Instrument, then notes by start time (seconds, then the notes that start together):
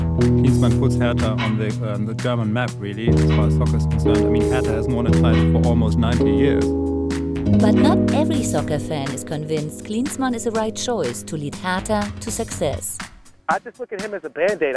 felt piano
Already playing: E2
0.18 B2
3.07 D#2
4.05 D#4 G#4
5.08 E2
6.20 C#4 G#4
7.46 G#2
7.53 G#3
7.60 B3
7.67 D#4
7.74 F#4
7.81 D#5